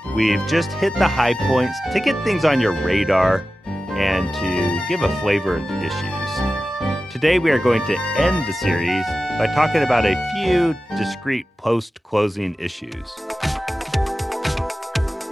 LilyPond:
<<
  \new Staff \with { instrumentName = "Violin" } { \time 4/4 \key g \minor \tempo 4 = 133 c'''4 bes''2. | a''2.~ a''8 r8 | bes''1 | a''2. g''4 |
bes''1 | a''4 a''4 fis''4 a''4 | bes''8 r2. r8 | }
  \new Staff \with { instrumentName = "Bandoneon" } { \time 4/4 \key g \minor r8 c''8 d''8 ees''8 f''8 g''8 a''8 g''8 | fis''8 d''8 d''8 c''2 r8 | r8 c''8 d''8 ees''8 d''8 f''8 ees''8 d''8 | c''8 bes'8 c''8 d''2 r8 |
r8 c''8 d''16. d''32 c''8 ees''8 f''8 g''8 fis''8~ | fis''2.~ fis''8 r8 | g''8 r2. r8 | }
  \new Staff \with { instrumentName = "String section" } { \time 4/4 \key g \minor <c' d' g'>8 <c' d' g'>4. <c' d' g'>8 r8 <c' d' g'>8 r8 | <c' d' fis'>8 <c' d' fis'>4. <c' d' fis'>8 r8 <c' d' fis'>8 r8 | <bes d' g'>8 <bes d' g'>4. <bes d' g'>8 r8 <bes d' g'>8 r8 | <c' d' g'>8 <c' d' g'>4. <c' d' g'>8 r8 <c' d' g'>8 r8 |
<c' ees' bes'>8 <c' ees' bes'>4. <c' ees' bes'>8 r8 <c' ees' bes'>8 r8 | <d' fis' a'>8 <d' fis' a'>4. <d' fis' a'>8 r8 <d' fis' c''>8 r8 | <d' g' bes'>8 r2. r8 | }
  \new Staff \with { instrumentName = "Nylon-string guitar" } { \time 4/4 \key g \minor <c g c' d' g'>8 <c g c' d' g'>8 r4 <c g c' d' g'>8 r8 <c g c' d' g'>8 r8 | <d a c' fis'>8 <d a c' fis'>8 r4 <d a c' fis'>8 r8 <d a c' fis'>8 r8 | <d g bes d' g'>8 <d g bes d' g'>8 r4 <d g bes d' g'>8 r8 <d g bes d' g'>8 r8 | <c g c' d' g'>8 <c g c' d' g'>8 r4 <c g c' d' g'>8 r8 <c g c' d' g'>8 r8 |
<c ees bes c' g'>8 <c ees bes c' g'>8 r4 <c ees bes c' g'>8 r8 <c ees bes c' g'>8 r8 | <d a d' fis'>8 <d a d' fis'>8 r4 <d a d' fis'>8 r8 <d a c' fis'>8 r8 | <g, d g bes d' g'>8 r2. r8 | }
  \new Staff \with { instrumentName = "Double bass" } { \clef bass \time 4/4 \key g \minor c,8 g,,4. c,8 r8 g,,8 r8 | d,8 a,,4. d,8 r8 a,,8 r8 | g,,8 d,4. g,,8 r8 d,8 r8 | c,8 g,,4. c,8 r8 g,,8 r8 |
c,8 g,,4. c,8 r8 g,,8 r8 | d,8 a,,4. d,8 r8 d,8 r8 | g,,8 r2. r8 | }
>>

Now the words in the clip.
We've just hit the high points to get things on your radar and to give a flavor of the issues. Today, we are going to end the series by talking about a few discrete post closing issues.